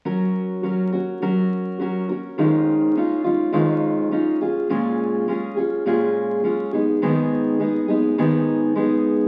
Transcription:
X:1
M:4/4
L:1/8
Q:1/4=104
K:F#
V:1 name="Steel-string acoustic guitar"
[F,CFA]2 [F,CFA] [CFA] [F,CFA]2 [F,CFA] [CFA] | [E,,D,G,CDE]2 [G,CDE] [G,CDE] [E,,D,G,CDE]2 [G,CDE] [CEG] | [A,,G,CEG]2 [G,CEG] [CEG] [A,,G,CEG]2 [G,CEG] [G,B,DG] | [G,,D,G,B,DG]2 [G,B,DG] [G,B,DG] [G,,D,G,B,DG]2 [G,B,DG]2 |]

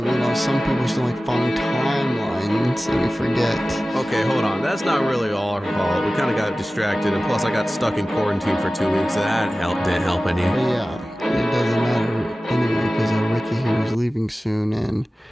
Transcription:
X:1
M:4/4
L:1/16
Q:"Swing 16ths" 1/4=86
K:Alyd
V:1 name="String section"
[E,G,A,CE]6 z [E,G,A,CE]6 z [E,G,A,CE]2 | [E,G,A,CE]2 [E,G,A,CE]4- [E,G,A,CE] [E,G,A,CE]4 [E,G,A,CE]3 z2 | [D,F,G,B,D]6 z [D,F,G,B,D]6 z [D,F,G,B,D]2 | [G,,E,F,B,CD]2 [G,,E,F,B,CD]4- [G,,E,F,B,CD] [G,,E,F,B,CD]4 [G,,E,F,B,CD]3 z2 |
[E,G,A,CE]6 z [E,G,A,CE]6 z [E,G,A,CE]2 |]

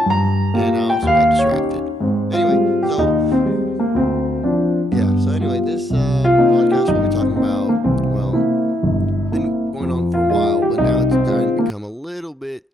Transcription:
X:1
M:4/4
L:1/8
Q:"Swing" 1/4=123
K:Ebmix
V:1 name="Grand piano"
b3 g f d z2 | [K:Ab] z F2 G E C2 B, | C2 z6 | z F2 G E C C B, |
C2 =E4- E z | z F F G E C2 B, |]
V:2 name="Grand piano"
G,,2 [B,FG] z E,,2 [DEG] z | [K:Ab] [A,,C]2 [G,A,C] z E,,2 [G,A,C] z | =D,,2 [F,C=D] z [G,,=B,]2 [G,B,F] z | [C,,C,]2 [B,CE] z G,,,2 [B,E] z |
[C,,=E,]2 [B,C] z G,,,2 [B,C=E] z | F,,2 [A,E] z [C,,C,]2 [A,EF] z |]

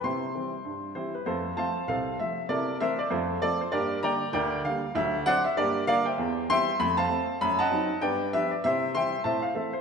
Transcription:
X:1
M:4/4
L:1/8
Q:"Swing" 1/4=196
K:C
V:1 name="Grand piano"
[cgc']6 [EGc] B | [K:F] [FAc]2 [cfa]2 [Acf]2 e2 | [ABd]2 [Bce] d [FAc]2 [FAd] c | [GBd]2 [dgb]2 [Bdg]2 f2 |
e2 [cd^f] e [GBd]2 [Bd=f] [ceg]- | [K:C] [ceg]2 [egc']2 b [cfa]3 | b [^d^fa]3 [B=dg]2 [GBe] d | [Gce]2 [egc']2 [cea] f [Ace] c |]
V:2 name="Grand piano" clef=bass
[C,E]2 [E,G,C]2 G,,2 [E,G,C]2 | [K:F] [F,,A,]2 [F,A,C]2 C,,2 [F,A,C]2 | [C,E]2 [E,A,C]2 [F,,A,]2 [F,A,C]2 | [G,,B,]2 [D,G,B,]2 D,,2 [D,G,B,]2 |
[D,,^F,]2 [D,F,C]2 [G,,B,]2 [D,G,B,]2 | [K:C] E,,2 [E,G,C]2 [F,,A,]2 [A,C]2 | [^F,,A,]2 [^F,C^D]2 [G,,B,]2 [=F,B,=D]2 | [C,E]2 [E,G,C]2 [A,,C]2 [E,A,C]2 |]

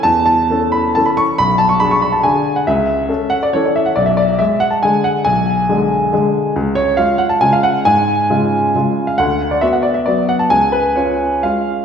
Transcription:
X:1
M:3/4
L:1/16
Q:1/4=137
K:C#phr
V:1 name="Upright piano"
a2 a4 b2 a b c'2 | b2 a c' b c' b a g3 f | e6 f d c d e f | d e d2 e2 f a g2 f2 |
g12 | z2 c2 ^e2 f a g e f2 | g8- g3 ^e | f3 d e f d e d2 f a |
g2 B2 c4 ^e4 |]
V:2 name="Upright piano" clef=bass
E,,4 [E,CA]4 [E,CA]4 | B,,,4 [DG]4 [D,DG]4 | C,,4 [CA]4 [E,CA]4 | B,,,4 [G,G]4 [D,G,G]4 |
B,,,4 [D,G,G]4 [D,G,G]4 | C,,4 [G,^E]4 [C,G,E]4 | G,,4 [C,G,^E]4 [C,G,E]4 | D,,4 [B,F]4 [F,B,F]4 |
C,,4 [C^E]4 [G,CE]4 |]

